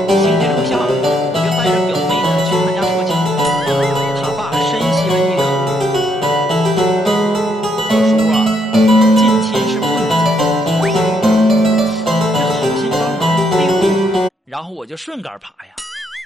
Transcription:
0.09 G3 D4 G4
0.24 E3
0.40 D3
0.57 C3
0.73 B2
0.89 C3
1.03 D3 D5
1.34 E3 E5
1.52 F#5
1.65 F#3 E5
1.94 D3 D5
2.10 B4
2.23 E3 C#5
2.39 B4
2.51 F#3 A4
2.82 F#3 D5
3.09 E3 B4
3.26 A4
3.38 D3 B4
3.66 C#3 C#5
3.83 A4
3.96 B4
4.24 A4
4.52 D3 B4
4.80 E3 C#5
4.97 D5
5.09 F#3 C#5
5.38 C#3 B4
5.67 A4
5.81 G4
5.95 F#4
6.22 D3 B4
6.50 E3 A4
6.65 G4
6.77 F#3 A4
7.05 G#3 B4
7.35 A4
7.63 G#4
7.78 B4
7.90 A3 C#5
8.19 E5
8.33 F#5
8.46 E5
8.73 A2 D5
8.88 B4
9.01 C5
9.16 B4
9.28 A4
9.54 C3 C5
9.82 D3 B4
9.97 A4
10.10 E3 B4
10.26 D5
10.39 D3 C5
10.66 E3 B4
10.82 G4
10.94 F#3 A4
11.23 A2 C5
11.50 D5
11.65 E5
11.78 D5
12.06 E3 C5
12.21 A4
12.34 D3 B4
12.50 A4
12.62 C3 G4
12.91 D3 C5
13.21 E3 B4
13.37 G4
13.51 F#3 A4
13.69 F#4
13.81 G3 G4
14.14 F#3

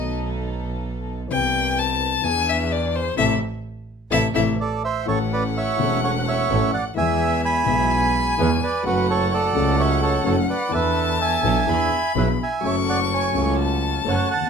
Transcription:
Already playing: B1 B2 D#3 A3 B3 D#4 F#4 A4 D#5
1.28 C2 C3 E3 B3 C4 E4 G4 B4 G5
1.78 A5
2.21 E2 E3 B3 D4 E4 G#4 G#5
2.26 G#4
2.49 E5
2.72 D5
2.96 C5
3.16 A1 C3 E3 A3 C4 E4 A4 E5
4.10 A1 C3 E3 A3 C4 E4 A4 E5
4.34 A1 C3 E3 A3 C4 E4 A4 E5
4.61 A4 D5
4.84 C5 E5
5.05 A1 A2 E3 A3 C#4 E4 A4 C#5 F#5
5.09 A4
5.33 B4 D5
5.57 C#5 E5
5.76 E1 E2 E3 A3 C#4 E4 A4
5.81 A4
6.04 C#5 F#5
6.19 F#5
6.28 C#5 E5
6.49 A1 A2 E3 A3 C#4 E4 A4
6.74 D5 F#5
6.95 E2 E3 G#3 B3 E4 G#4 E5 G#5
7.45 G#5 B5
7.63 B1 B2 E3 G#3 B3
7.68 B1 B3 E4 G#4
7.91 G#5
8.37 E2 E3 G#3 B3 E4 G#4 B4
8.63 B4 D5
8.83 F#1 F#2 F#3 A3 C#4 F#4 A4 B4 F#5
8.87 A4
9.10 A4 C#5
9.34 A4 D5
9.53 C#2 C#3 F#3 A3 C#4 F#4 A4
9.80 C#5 E5
10.02 A4 C#5
10.24 F#1 F#2 F#3 A3 C#4 F#4 A4 C#5
10.50 B4 D5
10.69 E2 E3 B3 D4 E4 A4 A5
10.73 A4 B4 E5
11.21 E5 G#5
11.43 B1 B2 E3 B3 D4 E4 A4
11.66 E2 E3 B3 D4 E4 G#4 B5
12.15 B1 B2 E3 B3 D4 E4 G#4 B4 E5
12.43 E5 G#5
12.61 F#1 F#2 F#3 A3 C#4 F#4 A4 C#6
12.65 A4 C#5 E5
12.89 D5 F#5
13.14 C#5 G#5
13.32 C#2 C#3 F#3 A3 C#4 F#4 A4
13.36 A4
13.58 A5
14.04 F#1 F#2 F#3 A3 C#4 F#4 A4 C#5
14.10 F#5
14.31 D#2 F#5 A5
14.41 E2

